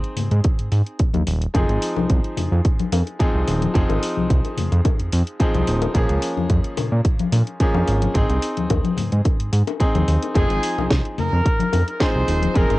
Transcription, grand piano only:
Already playing: C4 D#4 G#4
1.54 F3 G#3 C4 D#4 G#4
3.19 F3 G#3 C4 D#4 G#4
3.74 F3 G#3 C4 D#4 G#4
5.40 F3 G#3 C4 D#4 G#4
5.94 F3 G#3 A#3 C#4 G#4
7.60 F3 G#3 A#3 C#4 G#4
8.14 C4 D#4 G#4
9.80 C4 D#4 G#4
10.34 F3 G#3 C4 D#4 G#4
12.00 F3 G#3 C4 D#4 G#4
12.54 F3 G#3 C4 D#4 G#4

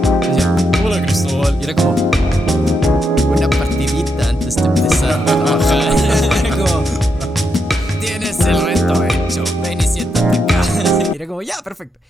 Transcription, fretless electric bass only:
0.38 F2
2.13 F1
2.48 D#2
2.82 C#2
3.17 C#2
4.57 F#2
4.92 C#2
5.97 C#2
7.36 E2
8.41 F2
8.76 F2
10.15 A#2
10.50 F2

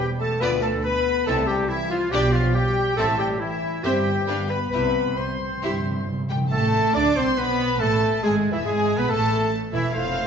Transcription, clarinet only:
0.21 A4
0.41 B4
0.63 A4
0.85 B4
1.27 A4
1.47 G4
1.69 E4
1.91 F4
2.11 G4
2.32 F4
2.55 G4
2.97 A4
3.18 G4
3.39 E4
3.83 G4
4.49 B4
4.71 B4
5.17 C5
6.51 A4
6.95 D5
7.17 C5
7.38 B4
7.81 A4
8.23 G#4
8.52 E4
8.66 G#4
8.98 B4
9.10 A4
9.74 E4
9.95 C5

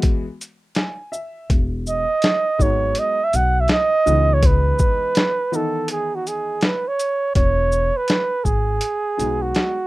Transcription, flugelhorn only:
1.89 D#5
2.62 C#5
2.99 D#5
3.24 E5
3.36 F#5
3.60 E5
3.72 D#5
4.34 C#5
4.46 B4
5.56 A4
5.92 G#4
6.15 F#4
6.28 G#4
6.65 B4
6.88 C#5
7.36 C#5
7.97 B4
8.44 G#4
9.42 F#4

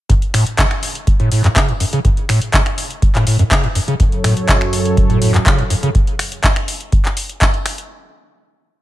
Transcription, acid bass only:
0.10 F#2
0.34 A2
0.58 C#3
1.20 A2
1.32 A2
1.44 F#2
1.56 C#3
1.69 G#2
1.80 F#2
1.93 C#3
2.05 F#2
2.29 A2
2.54 C#3
3.15 A2
3.27 A2
3.39 F#2
3.51 C#3
3.64 G#2
3.75 F#2
3.88 C#3
4.00 F#2
4.24 A2
4.48 C#3
5.10 A2
5.22 A2
5.34 F#2
5.46 C#3
5.59 G#2
5.70 F#2
5.83 C#3

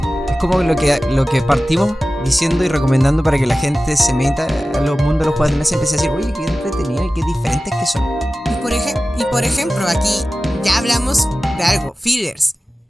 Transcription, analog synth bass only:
0.03 A#1
0.28 A#1
0.53 A#1
0.77 A#1
1.15 A#1
1.39 A#2
1.52 A#1
1.77 A#2
2.01 A#1
2.26 A#1
2.51 A#1
2.76 A#1
3.13 A#1
3.38 A#2
3.50 A#1
3.75 A#2
4.00 A#1
4.24 A#1
4.49 A#1
4.74 A#1
5.11 A#1
5.36 A#2
5.48 A#1
5.73 A#2
5.98 A#1
6.23 A#1
6.48 A#1
6.72 A#1
7.10 A#1
7.34 A#2
7.47 A#1
7.72 A#2
7.96 C2
8.21 C2
8.46 C2
8.71 C2
9.08 C2
9.33 C3
9.45 C2
9.70 C3
9.95 C2
10.19 C2
10.44 C2
10.69 C2
11.06 C2
11.31 C3
11.43 C2
11.68 C3

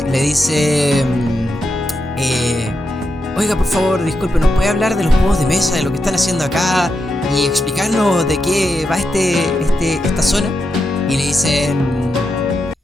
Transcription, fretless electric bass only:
Already playing: F#1
0.56 F#1
0.91 A#1
1.26 F1
1.62 E1
2.67 E1
3.37 E1
3.72 G#1
4.07 A#1
4.42 B1
5.47 B1
6.17 B1
6.52 D#2
6.87 B1
7.22 C#2
8.28 C#2
8.98 C#2
9.34 F2
9.69 F1
10.04 F#1
11.10 F#1
11.80 F#1
12.15 A#1
12.50 F1

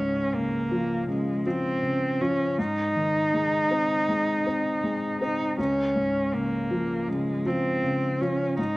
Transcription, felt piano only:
Already playing: C#2 G#2
0.34 C#3
0.71 F3
1.08 C#3
1.46 F3
1.83 C#3
2.21 F3
2.58 G#2
2.96 D#3
3.34 G#3
3.70 C4
4.09 G#3
4.46 C4
4.83 G#3
5.21 C4
5.58 C#2
5.96 G#2
6.33 C#3
6.71 F3
7.08 C#3
7.46 F3
7.83 C#3
8.21 F3
8.58 G#2

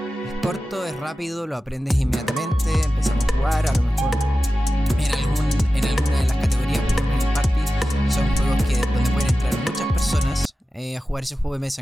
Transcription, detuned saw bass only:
1.90 C#2
2.60 G#1
4.13 C#2
4.44 G#1
5.98 C#2
6.29 G#1
6.51 G#1
7.82 C#2
8.13 G#1
8.83 B1
9.29 B1
9.98 F#1

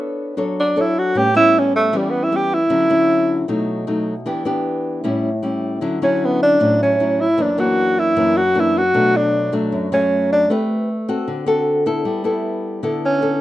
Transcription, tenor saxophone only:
0.60 D4
0.81 E4
0.98 F#4
1.18 G4
1.36 E4
1.59 C#4
1.76 A3
1.97 G3
2.10 B3
2.23 E4
2.36 G4
2.54 E4
6.04 C#4
6.25 B3
6.43 D4
6.83 C#4
7.21 E4
7.42 D4
7.60 F#4
7.99 E4
8.37 F#4
8.59 E4
8.77 F#4
9.16 D4
9.94 C#4
10.32 D4
13.05 C#4

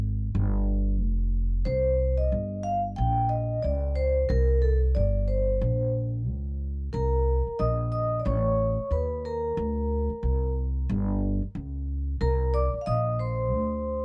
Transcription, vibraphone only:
1.65 C5
2.18 D#5
2.63 F5
2.96 G5
3.29 D#5
3.62 D5
3.95 C5
4.29 A#4
4.62 A4
4.95 D5
5.28 C5
6.93 A#4 A#5
7.59 D#5 D#6
7.92 D#5 D#6
8.20 D5
8.25 C#5 C#6
8.92 B4 B5
9.25 A#4 A#5
12.21 A#4 A#5
12.54 D5 D6
12.81 F5
12.86 D#5 D#6
13.19 C5 C6

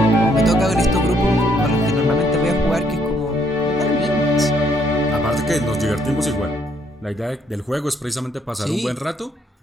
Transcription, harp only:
Already playing: A2 E3 A3 E4 E5
0.14 E4
0.34 E5
0.55 A3
0.75 B2
0.96 B3
1.17 D4
1.38 G4
1.59 A2
1.79 G4 A4
2.01 D3
2.22 A3
2.65 F#4
2.86 A4
3.07 D4
3.28 D3
3.35 D4
3.42 F#4
3.49 A4
3.56 F#5

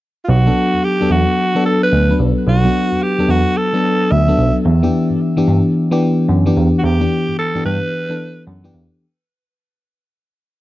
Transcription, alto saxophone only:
0.24 F4
0.30 F#4
0.84 G4
1.11 F#4
1.66 A4
1.83 B4
2.48 F#4
3.03 G4
3.30 F#4
3.57 A4
4.12 E5
6.79 F#4
6.84 G4
7.39 A4
7.66 B4

